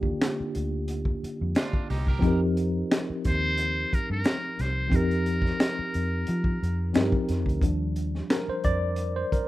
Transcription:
Already playing: D#2 D3 A#3 D4 F4 G4
0.03 kick
0.22 finger snap, snare, closed hi-hat
0.40 muted fingered electric bass stroke
0.55 D2, closed hi-hat
0.88 closed hi-hat
1.05 kick
1.24 muted fingered electric bass stroke, closed hi-hat
1.41 F2
1.55 D4 F4, finger snap, snare, closed hi-hat
1.73 kick
1.90 C2 D#4 G4, snare, open hi-hat
2.07 G4 A#4, kick
2.19 F3 C4, kick
2.23 F2 D#4 G4 A#4, closed hi-hat
2.57 closed hi-hat
2.92 finger snap, snare, closed hi-hat
3.10 muted fingered electric bass stroke
3.25 D#2 C5, kick, snare, closed hi-hat
3.57 closed hi-hat
3.93 A#4, muted fingered electric bass stroke, kick, closed hi-hat
4.10 G2 A#4
4.24 finger snap, snare, closed hi-hat
4.59 C2 C5, snare, closed hi-hat
4.88 F3 C4, kick
4.92 F2 D#4 G4 A#4, closed hi-hat
5.11 closed hi-hat
5.26 closed hi-hat
5.42 kick, snare
5.60 finger snap, snare, closed hi-hat
5.79 muted fingered electric bass stroke
5.94 F2, closed hi-hat
6.27 F3, closed hi-hat
6.44 kick
6.63 F2, closed hi-hat
6.93 G2 F3 C4 D#4 G4, finger snap, snare, closed hi-hat
6.97 A#4
7.12 kick
7.29 F2, snare, closed hi-hat
7.46 D2, kick, closed hi-hat
7.61 D#2 F3 G3 D4, kick, closed hi-hat
7.96 closed hi-hat
8.15 snare
8.30 A#4, finger snap, snare, closed hi-hat
8.48 C5, muted fingered electric bass stroke
8.64 F2 D5, kick, closed hi-hat
8.96 closed hi-hat
9.16 C5
9.32 A#4, muted fingered electric bass stroke, kick, closed hi-hat

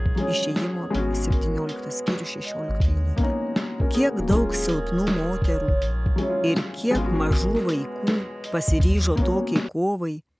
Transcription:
Already playing: A#1 D#3 F#3 G#3 C#4 F4 G#4
0.06 kick
0.16 F#3 G#3, closed hi-hat
0.20 C#4 G#4 C#5
0.56 snare, closed hi-hat
0.90 G#1 B2 G#3 B3
0.95 C#4 F#4, closed hi-hat
1.30 A#4, kick, closed hi-hat
1.69 B4, closed hi-hat
2.07 snare, closed hi-hat
2.44 D#5, closed hi-hat
2.69 G#1
2.80 D#2, kick, closed hi-hat
3.16 A#3 B3, kick, closed hi-hat
3.21 C#4 D#4 C#5
3.56 snare, closed hi-hat
3.80 C#4 A#4, kick
3.94 B3 G#4, closed hi-hat
4.18 D1 A#3 F#4
4.28 D#1 D#3 F#3 G#3 C#4 F4 G#4, kick
4.32 C#4 F4 G#4, closed hi-hat
4.69 A#4, closed hi-hat
5.07 snare, closed hi-hat
5.42 kick, closed hi-hat
5.46 C#5
5.68 F#1, kick
5.82 A#1, closed hi-hat
6.06 kick
6.16 F#3 G#3, closed hi-hat
6.20 C#4 E4 C#5
6.29 F4
6.56 snare, closed hi-hat
6.91 G#1 B2 G#3 B3
6.95 C#4 F4, closed hi-hat
7.04 F#4
7.31 A#4, kick, closed hi-hat
7.55 snare
7.69 B4, closed hi-hat
8.07 snare, closed hi-hat
8.44 D#5, closed hi-hat
8.68 G#1, kick
8.80 D#2, kick, closed hi-hat
9.15 A#3 B3, kick, closed hi-hat
9.20 C#4 F#4 C#5
9.56 snare, closed hi-hat

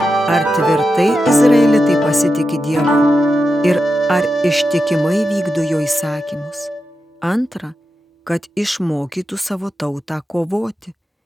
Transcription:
Already playing: A2 G3 A4 B4 D5
0.00 G4 G5, high woodblock
0.30 G4 G5
0.45 B4 B5
0.60 A4 A5, high woodblock, low woodblock
0.78 G5
1.08 E4 E5
1.25 D3 D4 D5, high woodblock
1.63 A3
2.02 D4, high woodblock, low woodblock
2.74 D3 E4
2.79 A3
2.84 D4 D5, high woodblock

